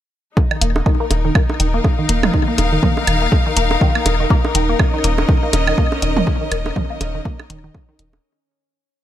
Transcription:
0.37 D#4, kick, low bongo
0.51 D#3, high woodblock
0.61 D#1 A#3, closed hi-hat
0.76 low bongo
0.86 D#3, kick
0.93 A#4
1.00 A#3
1.11 D#1, closed hi-hat, low bongo
1.25 D#3
1.35 A#3, kick, high woodblock
1.50 low bongo
1.60 D#1 D#3, closed hi-hat
1.74 A#3 F5
1.84 kick, low bongo
1.99 D#3
2.09 D#1 A#3, closed hi-hat
2.23 mid tom, low bongo, high woodblock
2.34 D#3, kick
2.48 A#3
2.58 D#1, closed hi-hat, low bongo
2.73 D#3
2.83 A#3, kick, mid tom
2.97 low bongo
3.07 D#1 D#3, closed hi-hat, high woodblock
3.22 A#3
3.32 kick, low bongo
3.46 D#3
3.57 D#1 A#3, closed hi-hat
3.71 low bongo
3.81 D#3, kick
3.95 A#3, high woodblock
4.06 D#1, closed hi-hat, low bongo
4.20 D#3
4.30 A#3 C#4 C#5, kick
4.45 low bongo
4.55 D#1 D#3, closed hi-hat
4.69 A#3
4.77 D#5, kick, low bongo, high woodblock
4.94 D#3
5.04 D#1 A#3, closed hi-hat
5.18 low bongo
5.29 D#3, kick
5.43 A#3
5.53 D#1, closed hi-hat, low bongo
5.67 D#3, high woodblock
5.78 A#3, kick
5.92 low bongo
6.02 D#1 D#3, closed hi-hat
6.17 A#3, mid tom
6.27 kick, low bongo
6.41 D#3
6.51 D#1 A#3, closed hi-hat, high woodblock
6.66 low bongo
6.76 D#3, kick, mid tom
6.90 A#3
7.01 D#1, closed hi-hat, low bongo
7.15 D#3
7.25 A#3, kick
7.40 low bongo, high woodblock
7.50 D#1 D#3, closed hi-hat
7.64 D#3
7.74 kick, low bongo
7.89 D#3
7.99 D#1 D#3, closed hi-hat
8.13 low bongo

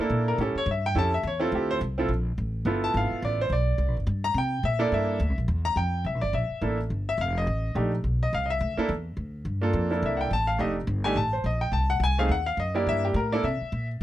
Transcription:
0.00 A#3 D4 E4 A4
0.10 A#2
0.28 A#4
0.38 A2 C#4 E4 G4 A4
0.55 C#5, muted upright bass stroke
0.66 G2
0.71 E5
0.86 G5
0.95 F2 C#4 E4 G4 A4 A5
1.14 E5
1.23 E2 C#5
1.40 C4 E4 F4 A4
1.52 D2 G4
1.71 C5
1.81 C2
1.98 C4 E4 F4 A4
2.09 A#1
2.38 A1
2.65 G1 B3 E4 F4 A4
2.84 A5
2.94 G#1 F5
3.11 muted upright bass stroke
3.22 A1 D5
3.41 C5
3.50 B1 D5
3.78 C2
3.88 A#1
3.97 G1
4.07 G2
4.24 A#5
4.34 C3 G5
4.63 A#2 E5
4.79 A#3 D4 E4 A4 D5
4.92 G2 E5
5.20 D2
5.29 C2
5.38 A#1
5.48 E2
5.65 A#5
5.76 F2 G5
6.05 C2 E5
6.14 A#1
6.21 G1 D5
6.33 A#1 E5
6.50 muted upright bass stroke
6.61 A1 A#3 D4 E4 A4
6.90 G1
7.09 E5
7.18 F1 F5
7.38 D#5
7.47 A1
7.75 A#1 A3 D4 D#4 G4
8.04 B1
8.23 D#5
8.33 C2 F5
8.46 D#5
8.50 E5
8.61 D2
8.77 A#3 D4 E4 A4, muted upright bass stroke
8.89 E2
9.17 D2
9.45 G2
9.61 A#3 D4 F4 A4
9.73 F2
9.90 A#3 D4 E4 A4
10.02 C2 E5
10.17 F#5 G5
10.31 A1 A5
10.47 F5
10.58 F1 A3 D4 D#4 G4 D#5
10.87 G1
11.04 A3 D4 D#4 G4 G#5
11.16 A1 A5
11.33 C5
11.44 A#1 D#5
11.61 G5
11.72 C2 A5
11.90 F#5
12.00 C2 G#5
12.18 A3 C4 D#4 G#4 F5
12.29 D#2 F#5
12.46 F5
12.57 F#2 D#5
12.74 A#3 D4 E4 G4 D5
12.87 G2 E5
13.05 G4
13.14 A2 A#4
13.32 A#3 D4 E4 A4 D5
13.44 C3 E5
13.61 muted upright bass stroke
13.72 A#2

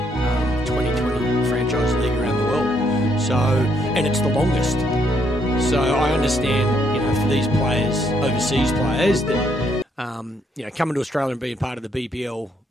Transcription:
Already playing: G#2 D#3 G#3 B3 D#4 G#4 B4 D#5
0.12 B1 B2 D#4 F#5
0.17 B4
0.38 B3 D#5
0.42 B3 F#4
0.65 B1 B2 D#4 F#4 B4 D#5 F#5
0.85 A4
0.93 B3 D#4 F#4 D#5
1.03 G#4
1.19 B1 B2 F#3 B3 D#4 F#4 B4 F#5
1.43 B3 D#4 D#5
1.51 F#4
1.69 B1 B2 A4 D#5 F#5
1.75 D#4 B4
1.92 G#4
1.96 D#4 D#5
2.01 B3 F#4
2.09 F#4
2.24 G#1 G#2 G#3 C#4 G#4 G#5
2.31 B4
2.51 B3 D#5
2.56 G#4
2.77 G#1 G#2 G#3 D#4 D#5 G#5
2.83 B4
3.04 B3 D#4 D#5
3.10 G#4
3.30 G#1 G#2 D#3 G#3 C#4 G#5
3.37 B4
3.58 B3 D#5
3.63 G#4
3.82 G#1 G#2 G#3 D#5 G#5
3.88 B4
4.10 B3 D#4 D#5
4.15 G#4
4.36 B1 B2 F#3 D#4 F#5
4.41 B4
4.63 B3 F#4 D#5
4.88 B1 B2 D#4 F#4 D#5 F#5
4.93 B4
5.07 A4
5.15 B3 D#4 F#4 D#5
5.24 G#4
5.40 B1 B2 D#3 F#3 D#4 F#4 B4 F#5
5.66 B3 D#4 F#4 D#5
5.92 B1 B2 C#4 D#4 A4 B4 D#5 F#5
6.11 G#4
6.19 B3 D#4 F#4 D#5
6.30 F#4
6.45 G#1 G#2 G#3 B3 G#4 B4 G#5
6.71 B3 C#4 G#4 D#5
6.97 G#1 G#2 G#3 B3 D#4 B4 D#5 G#5
7.24 B3 D#4 G#4 D#5
7.48 G#1 G#2 D#3 G#3 B4 G#5
7.75 B3 G#4 D#5
8.02 G#1 G#2 G#3 B3 B4 D#5 G#5
8.27 A3 B3 D#4 G#4 D#5
8.54 B1 B2 G#3 B3 D#4 B4 D#5
8.79 B1 B2 B3 B4
9.04 B4
9.08 B1 B2 B3 F#4 D#5
9.27 A4
9.32 B1 B2 B3 D#4 B4
9.46 G#4
9.59 B1 B2 F#3 B3 F#4 B4

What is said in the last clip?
um, 2020 franchise league around the world. So, and it's the longest. So I understand, you know, for these players, overseas players, that um, you know, coming to Australia and being part of the BBL